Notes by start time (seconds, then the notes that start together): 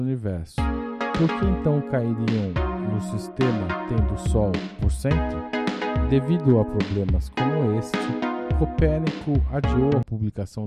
0.58 A#3 C#4 G#4, kick
1.01 A#3 C#4 G#4
1.15 snare
1.29 A#3 C#4 G#4
1.43 kick
2.28 snare
2.56 F#3 D#4 F4, kick
3.41 F#3 D#4 F4, snare
3.69 F#3 D#4 F4
3.98 kick
4.26 kick
4.54 snare
4.82 kick
5.11 B3 D#4 G#4, kick
5.53 B3 D#4 G#4
5.67 snare
5.82 B3 D#4 G#4
5.96 kick
6.80 snare
7.09 kick
7.37 B3 D#4 G#4
7.94 B3 D#4 G#4, snare
8.22 B3 D#4 F4
8.51 kick
8.78 kick
9.07 snare
9.35 kick
9.64 A#1 A#3 C#4 G#4, kick
9.92 A#2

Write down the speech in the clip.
universo. Por que então cairiam no sistema tendo Sol por centro? Devido a problemas como este, Copérnico adiou a publicação